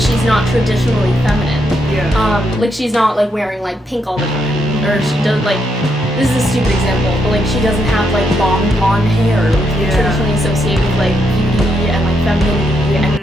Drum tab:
CC |x---------------|----------------|x---------------|----------------|
RD |--x-x-x-x-x-x-x-|----------------|----------------|----------------|
HH |----------------|----------------|----o---o---o---|o---o---o---o---|
SD |--------o-------|------------o---|--------o-------|--------o-----o-|
T1 |----------------|-------------o--|----------------|----------------|
T2 |----------------|--------------o-|----------------|----------------|
FT |----------------|---------------o|----------------|----------------|
BD |o-----o---o-----|----------------|o-----o---o---o-|o---o---o---o---|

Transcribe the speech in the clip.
she's not traditionally feminine. yeah. Um, like she's not like wearing like pink all the time, or Mhm. she does like. This is a stupid example, but like she doesn't have like long blonde hair, which we Yeah. traditionally associate with like beauty and like femininity and Mhm.